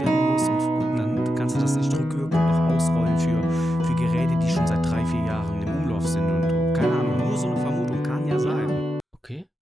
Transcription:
Already playing: F#4
0.04 B2 D#4
0.42 B3
0.80 B3
1.17 B2
1.55 C#3
1.92 D#3
2.31 E2 E3 B3 E4 G#4
2.70 E4
3.06 B3
3.43 E3
3.80 B4
4.18 E4
4.55 E2 G#4
4.94 E4
5.30 B3
5.67 E3
6.04 B4
6.43 E4
6.80 B2 D3 B3 D4 F#4
7.19 D4
7.56 B3
7.93 D3
8.31 F#4
8.68 D4

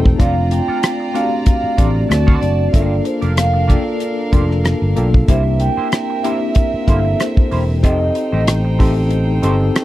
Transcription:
Already playing: E1 A3 C4 D#4 F4 G4 A4 C5 G5
0.05 muted clean electric guitar stroke, kick
0.19 F1 A3 C4 D4 F4 A4 D5 F5 A#5, kick, closed hi-hat
0.51 G5, muted clean electric guitar stroke, closed hi-hat
0.68 D4 F4 A4 D5, muted fingered electric bass stroke
0.83 cross-stick, closed hi-hat
1.00 muted clean electric guitar stroke
1.14 A3 C4 D4 F4 F#4 A4 D5 F5, closed hi-hat
1.22 G4
1.32 muted clean electric guitar stroke
1.46 F5, muted clean electric guitar stroke, kick, closed hi-hat
1.64 muted fingered electric bass stroke
1.77 A1 A3 C4 D4 F4 G4 A4 D5, kick, closed hi-hat
1.95 muted clean electric guitar stroke
2.09 D2 A3 C4 D4 F#4 D5 A5, muted clean electric guitar stroke, cross-stick, closed hi-hat
2.27 C4 F#4 A4 D5, kick
2.41 F#1 D5, muted clean electric guitar stroke, closed hi-hat
2.59 muted clean electric guitar stroke
2.73 G1 A3 A#3 D4 F4 G4 A4 A#4 D5 F5, kick, closed hi-hat
2.80 A#3
3.04 C5, muted clean electric guitar stroke, closed hi-hat
3.22 F1 A#3 F4 G4 D5, closed hi-hat
3.37 F5, cross-stick, closed hi-hat
3.54 muted clean electric guitar stroke
3.68 A#3 D4 F4 G4 A4 D5, kick, closed hi-hat
4.00 muted clean electric guitar stroke, closed hi-hat
4.32 F1 A#3 D4 F4 G4 A4 D5, kick, closed hi-hat
4.49 muted clean electric guitar stroke, cross-stick
4.64 muted clean electric guitar stroke, cross-stick, closed hi-hat
4.82 G1
4.96 B1 A#3 D4 F4 G4 A4 D5, closed hi-hat
5.14 muted clean electric guitar stroke, kick
5.28 C2 A#3 C4 D4 E4 G4 A#4 C5 E5, kick, closed hi-hat
5.60 G5, muted clean electric guitar stroke, closed hi-hat
5.77 A#3 E4 G4 C5, muted fingered electric bass stroke
5.92 cross-stick, closed hi-hat
6.10 muted clean electric guitar stroke
6.23 A#3 D4 E4 G4 C5 E5, closed hi-hat
6.55 muted clean electric guitar stroke, kick, closed hi-hat
6.74 muted fingered electric bass stroke
6.81 F5
6.87 G1 A#3 D4 E4 G4 A4 C5 E5, kick, closed hi-hat
7.05 muted clean electric guitar stroke
7.19 C5, muted clean electric guitar stroke, cross-stick, closed hi-hat
7.37 kick
7.51 E1 A#3 E4 G4 C5, open hi-hat
7.69 muted clean electric guitar stroke
7.83 F1 A3 C4 D#4 G4 A4 C5 D#5 G5, kick, closed hi-hat
8.15 muted clean electric guitar stroke, closed hi-hat
8.32 A1 A3 D#4 G4 C5
8.47 cross-stick, closed hi-hat
8.65 muted clean electric guitar stroke
8.79 A3 C4 D#4 G4 A4 C5, kick, cross-stick, open hi-hat
8.96 muted clean electric guitar stroke
9.11 muted clean electric guitar stroke, closed hi-hat
9.42 G1 A3 C4 D#4 G4 A4 C5 D#5, closed hi-hat
9.60 muted clean electric guitar stroke
9.75 G5, muted clean electric guitar stroke, cross-stick, closed hi-hat

